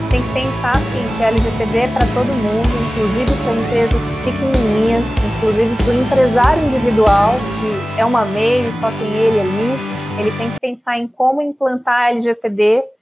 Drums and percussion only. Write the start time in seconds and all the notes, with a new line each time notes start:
0.11 kick, closed hi-hat
0.42 closed hi-hat
0.74 kick, snare, closed hi-hat, tambourine
1.06 closed hi-hat
1.22 closed hi-hat
1.37 kick, closed hi-hat
1.69 closed hi-hat
1.85 closed hi-hat
2.00 kick, snare, closed hi-hat, tambourine
2.32 closed hi-hat
2.48 closed hi-hat
2.64 kick, crash
2.96 closed hi-hat
3.27 kick, snare, closed hi-hat, tambourine
3.59 closed hi-hat
3.75 snare, closed hi-hat
3.91 kick, closed hi-hat
4.22 closed hi-hat
4.54 kick, snare, closed hi-hat, tambourine
4.85 closed hi-hat
5.17 kick, closed hi-hat
5.48 closed hi-hat
5.79 kick, snare, closed hi-hat, tambourine
6.11 closed hi-hat
6.28 closed hi-hat
6.44 kick, closed hi-hat
6.75 closed hi-hat
6.91 closed hi-hat
7.06 kick, snare, closed hi-hat, tambourine
7.39 closed hi-hat
7.54 closed hi-hat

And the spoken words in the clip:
Tem que pensar assim que a LGPD é para todo mundo, inclusive para empresas pequenininhas, inclusive para o empresário individual, que é uma MEI e só tem ele ali. Ele tem que pensar em como implantar a LGPD